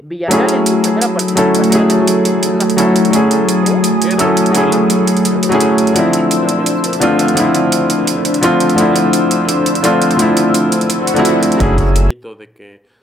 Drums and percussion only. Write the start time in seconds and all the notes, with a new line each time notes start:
0.31 closed hi-hat
0.49 closed hi-hat
0.66 closed hi-hat
0.84 closed hi-hat
1.01 closed hi-hat
1.19 closed hi-hat
1.28 closed hi-hat
1.37 closed hi-hat
1.55 closed hi-hat
1.64 closed hi-hat
1.72 closed hi-hat
1.90 closed hi-hat
2.07 closed hi-hat
2.25 closed hi-hat
2.43 closed hi-hat
2.60 closed hi-hat
2.70 closed hi-hat
2.78 closed hi-hat
2.96 closed hi-hat
3.05 closed hi-hat
3.13 closed hi-hat
3.31 closed hi-hat
3.49 closed hi-hat
3.66 closed hi-hat
3.84 closed hi-hat
4.02 closed hi-hat
4.11 closed hi-hat
4.19 closed hi-hat
4.37 closed hi-hat
4.46 closed hi-hat
4.55 closed hi-hat
4.72 closed hi-hat
4.90 closed hi-hat
5.07 closed hi-hat
5.17 closed hi-hat
5.25 closed hi-hat
5.43 closed hi-hat
5.52 closed hi-hat
5.60 closed hi-hat
5.78 closed hi-hat
5.87 closed hi-hat
5.96 closed hi-hat
6.13 closed hi-hat
6.31 closed hi-hat
6.49 closed hi-hat
6.66 closed hi-hat
6.84 closed hi-hat
6.93 closed hi-hat
7.02 closed hi-hat
7.19 closed hi-hat
7.28 closed hi-hat
7.37 closed hi-hat
7.55 closed hi-hat
7.72 closed hi-hat
7.90 closed hi-hat
8.07 closed hi-hat
8.25 closed hi-hat
8.34 closed hi-hat
8.43 closed hi-hat
8.60 closed hi-hat
8.69 closed hi-hat
8.78 closed hi-hat
8.96 closed hi-hat
9.13 closed hi-hat
9.31 closed hi-hat
9.49 closed hi-hat
9.66 closed hi-hat
9.75 closed hi-hat
9.84 closed hi-hat
10.02 closed hi-hat
10.11 closed hi-hat
10.19 closed hi-hat
10.37 closed hi-hat
10.54 closed hi-hat
10.72 closed hi-hat
10.81 closed hi-hat
10.90 closed hi-hat
11.07 closed hi-hat
11.16 closed hi-hat
11.25 closed hi-hat
11.43 closed hi-hat
11.52 closed hi-hat
11.60 kick, closed hi-hat
11.78 kick, closed hi-hat
11.96 closed hi-hat